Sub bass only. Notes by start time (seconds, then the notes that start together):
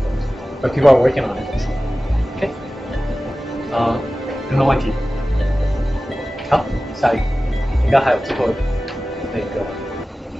0.12 D1
1.53 D1
2.09 A1
2.94 D1
4.70 D1
5.26 A1
5.41 G1
5.76 E1
7.17 E1
7.74 B1
8.59 E1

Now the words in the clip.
，but people are working on it. OK，啊，任何问题？好，下一个，应该还有最后那个